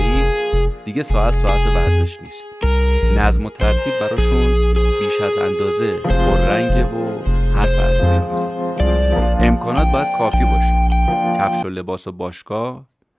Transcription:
Already playing: sub bass F1, electric slide guitar G#4
0.14 sub bass F1
0.52 sub bass F1
1.09 sub bass F1
1.49 electric slide guitar G#4
1.86 sub bass F2
2.63 sub bass C2, electric slide guitar A#4
3.02 sub bass A#1
3.23 sub bass A#1
3.61 sub bass A#1, electric slide guitar C5
4.17 sub bass A#1, electric slide guitar G#4
4.76 electric slide guitar G#4
6.04 felt piano F3 G#3
6.09 sub bass F1, felt piano C4, electric slide guitar C5
6.13 felt piano F4
6.30 sub bass F1
6.69 sub bass F1
7.26 sub bass F1
7.64 electric slide guitar C5
7.99 sub bass F2, felt piano F3 G#3 C4
8.04 felt piano F4
8.76 sub bass C2, felt piano F3 G#3 C4, electric slide guitar D5
8.81 felt piano F4
9.12 felt piano F3 A#3
9.17 sub bass A#1, felt piano D4
9.22 felt piano F4
9.38 sub bass A#1
9.77 sub bass A#1, electric slide guitar G5
10.33 sub bass A#1, electric slide guitar G5
10.92 electric slide guitar G5
11.08 felt piano F3 A#3 D4
11.12 felt piano F4

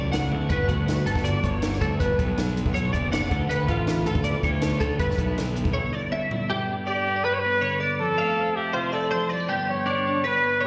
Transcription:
Already playing: picked electric bass C#2, clean electric guitar A2 A3 F#4 D5
0.01 clean electric guitar C#4
0.12 clean electric guitar F#4 F#5, snare, closed hi-hat
0.31 picked electric bass D2, clean electric guitar E4, high tom
0.41 clean electric guitar F#4
0.49 picked electric bass G1, clean electric guitar G2 B3 D4 F#4 B4, kick, closed hi-hat
0.68 picked electric bass D2, clean electric guitar B3 F#4, kick, closed hi-hat
0.87 clean electric guitar D3 B3, snare, closed hi-hat
0.96 clean electric guitar D4
1.06 picked electric bass G1, clean electric guitar B3 A4, closed hi-hat
1.15 picked electric bass G1, kick, snare
1.24 clean electric guitar F#4 D5, closed hi-hat
1.43 picked electric bass G1, clean electric guitar G2 B3 C#5, kick, closed hi-hat
1.62 clean electric guitar B3, snare, closed hi-hat
1.73 clean electric guitar D4, snare
1.81 picked electric bass D2, clean electric guitar F#4 A4, kick, closed hi-hat
2.00 picked electric bass G1, clean electric guitar G2 B3 D4 F#4 B4, kick, closed hi-hat
2.19 picked electric bass B1, clean electric guitar B3, kick, closed hi-hat
2.37 clean electric guitar D3 D4, snare, closed hi-hat
2.57 clean electric guitar B3, closed hi-hat
2.66 picked electric bass B1, kick
2.74 picked electric bass B1, clean electric guitar E4 C#5, closed hi-hat
2.85 clean electric guitar F#4
2.93 picked electric bass F#1, clean electric guitar B3 D5, kick, closed hi-hat
3.12 clean electric guitar B3 F#5, snare, closed hi-hat
3.22 clean electric guitar D4
3.31 picked electric bass D2, clean electric guitar D3 B3 F4, kick, closed hi-hat
3.49 picked electric bass D2, clean electric guitar B3 B4, closed hi-hat
3.68 picked electric bass A1, clean electric guitar A3 F4, kick, closed hi-hat
3.87 clean electric guitar B3, snare, closed hi-hat
4.06 picked electric bass D2, clean electric guitar F4 A4, closed hi-hat
4.15 picked electric bass D2, kick
4.24 clean electric guitar A2 B3 D5, closed hi-hat
4.43 picked electric bass D2, clean electric guitar F4 C#5, kick, closed hi-hat
4.61 clean electric guitar F4, snare, closed hi-hat
4.80 picked electric bass D2, clean electric guitar D3 B3 F4 A4, kick, closed hi-hat
4.99 picked electric bass G1, clean electric guitar G2 B3 D4 E4 B4, kick, closed hi-hat
5.10 snare
5.18 picked electric bass B1, clean electric guitar B3, kick, closed hi-hat
5.37 clean electric guitar D3 D4, snare, closed hi-hat
5.55 clean electric guitar B3, closed hi-hat
5.65 picked electric bass B1, kick
5.74 clean electric guitar E4 C#5
5.93 clean electric guitar G2 B3 D5
6.12 clean electric guitar D4 E5, high tom
6.31 clean electric guitar E4, floor tom
6.50 clean electric guitar G2 D3 B3 D4 G4
6.54 clean electric guitar G4
6.71 clean electric guitar B3
6.87 clean electric guitar D4 D5, trumpet G4
7.08 clean electric guitar B3
7.16 clean electric guitar D4
7.24 clean electric guitar G2 B4, trumpet B4
7.34 trumpet C#5
7.40 trumpet B4
7.46 clean electric guitar B3
7.61 clean electric guitar D3 C#5
7.80 clean electric guitar B3 D5
8.00 clean electric guitar F2, trumpet A4
8.18 clean electric guitar A3 F5
8.39 clean electric guitar C4
8.56 clean electric guitar E4, trumpet G4
8.73 clean electric guitar C3 C5, trumpet F4
8.92 clean electric guitar A3 D5, trumpet A4
9.11 clean electric guitar F3 C5
9.29 clean electric guitar G3 D5
9.40 clean electric guitar A3
9.49 clean electric guitar G2 D3 B3 D4 G4
9.70 clean electric guitar B3, trumpet C#5
9.86 clean electric guitar D4
10.07 clean electric guitar D4
10.23 clean electric guitar G2 B4, trumpet B4
10.44 clean electric guitar B3
10.61 clean electric guitar B2 C#5

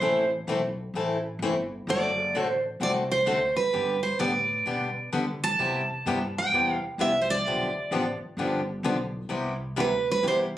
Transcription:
Already playing: steel-string acoustic guitar C5
0.01 upright bass A1, steel-string acoustic guitar E3 A3 C4 E4 A4
0.47 upright bass B1, steel-string acoustic guitar E3 A3 C4 E4 A4
0.94 upright bass A1, steel-string acoustic guitar E3 A3 C4 E4 A4
1.39 upright bass G1, steel-string acoustic guitar E3 A3
1.43 steel-string acoustic guitar C4 E4 A4
1.87 upright bass F#1, steel-string acoustic guitar D3 A3 C4 F#4 A4 D5
2.33 upright bass A1, steel-string acoustic guitar D3 A3 C4 F#4 A4
2.43 steel-string acoustic guitar C5
2.80 upright bass C2, steel-string acoustic guitar D3 A3 C4 F#4 A4 D5
3.12 steel-string acoustic guitar C5
3.26 upright bass D2, steel-string acoustic guitar D3 A3 C4 F#4 A4
3.56 steel-string acoustic guitar B4, muted upright bass stroke
3.73 upright bass G2, steel-string acoustic guitar D3 G3 B3 D4 G4
4.03 steel-string acoustic guitar C5
4.19 upright bass A2, steel-string acoustic guitar D3 G3 B3 D4 G4 D5
4.66 upright bass B2, steel-string acoustic guitar D3 G3 B3 D4 G4
5.13 steel-string acoustic guitar D3 G3 B3 D4 G4, upright bass D3
5.44 steel-string acoustic guitar A5
5.59 steel-string acoustic guitar C3 G3 B3 E4 G4, upright bass C3
5.89 muted upright bass stroke
6.06 upright bass G2, steel-string acoustic guitar C3 G3 B3 E4 G4
6.38 steel-string acoustic guitar G5
6.52 upright bass E2, steel-string acoustic guitar C3 G3 B3 E4 G4
6.82 muted upright bass stroke
6.98 upright bass C2, steel-string acoustic guitar C3 G3 B3 E4 G4 E5
7.22 steel-string acoustic guitar C5
7.30 steel-string acoustic guitar D5
7.45 upright bass B1, steel-string acoustic guitar D3 F3 B3 D4 G4
7.75 muted upright bass stroke
7.91 upright bass A1, steel-string acoustic guitar D3 F3 B3 D4 G4
8.20 muted upright bass stroke
8.37 upright bass G1, steel-string acoustic guitar D3 F3 B3 D4 G4
8.83 upright bass B1, steel-string acoustic guitar D3 F3 B3 D4 G4
9.29 upright bass C2, steel-string acoustic guitar C3 G3 B3 E4 G4
9.76 upright bass D2, steel-string acoustic guitar C3 G3 B3 E4 G4 B4
10.11 steel-string acoustic guitar B4
10.23 upright bass E2, steel-string acoustic guitar C3 G3 B3 E4 G4
10.28 steel-string acoustic guitar C5

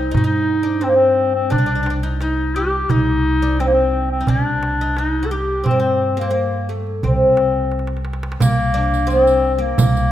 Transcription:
Already playing: upright bass C2, oud D#4, clarinet D#4
0.11 upright bass G2, oud D#4, clarinet D#4, darbuka dum
0.17 oud F#4
0.24 oud D#4, clarinet D#4
0.63 oud D4, darbuka ka
0.81 oud C4, clarinet C4
0.89 clarinet A#3
0.95 clarinet C4
1.35 clarinet C4
1.50 upright bass C2, oud D4, clarinet D4, darbuka dum
1.58 oud D4
1.66 oud D4, darbuka ka
1.75 oud D4
1.83 oud D4, darbuka tek
1.90 oud D4
2.03 oud D#4
2.21 oud D#4, clarinet D#4, darbuka tek
2.55 clarinet G4, oud G4
2.89 upright bass C2, clarinet D#4, oud D#4, darbuka dum
3.41 oud D4, darbuka ka
3.60 clarinet C4, oud C4
3.67 clarinet A#3
3.73 clarinet C4
4.11 clarinet C4
4.21 oud D#4
4.27 upright bass C2, oud D4, clarinet D4, darbuka dum
4.45 darbuka ka
4.63 darbuka tek
4.81 oud D#4
4.97 clarinet D#4, oud D#4, darbuka tek
5.23 oud F#4, clarinet A4
5.31 oud G4, clarinet G4
5.64 upright bass G2, oud C4, clarinet C4, darbuka dum
5.71 oud A#3
5.80 oud C4, clarinet C4
6.17 oud A#3, clarinet A#3
6.21 oud C4
6.31 oud A#3, clarinet A#3
6.53 darbuka ka
6.69 oud A3
6.87 darbuka ka
7.03 upright bass C2, clarinet C4, oud C4, darbuka dum
7.37 darbuka tek
7.72 darbuka tek
7.79 darbuka ka
7.87 darbuka tek
7.97 darbuka ka
8.05 darbuka tek
8.13 darbuka ka
8.23 darbuka tek
8.32 darbuka ka
8.40 upright bass C2, oud A#3, clarinet A#3, riq, darbuka dum
8.74 oud D4, darbuka ka
8.94 riq
9.07 oud C4, clarinet C4, riq
9.27 riq
9.54 clarinet C4
9.59 oud A#3, clarinet A#3
9.78 upright bass C2, riq, darbuka dum
9.97 riq

